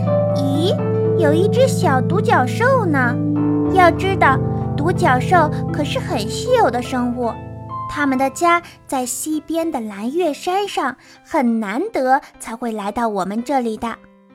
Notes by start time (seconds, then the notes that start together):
Already playing: A2 E3 F#3 E4 A4 C5 E5
0.06 C4 D5
0.29 F#3
0.54 E4
0.78 A2 A4
1.04 E3
1.28 F#3
1.55 E3
1.82 A3
2.10 E3
2.40 B3
2.72 E3
3.03 D4
3.35 A1 A4
3.65 E2
3.96 A2
4.28 C3
4.61 E3
4.96 A3
5.33 C4
5.68 E4
6.07 A4
6.46 C5
6.85 E5
7.26 A5
7.69 C6
8.12 E6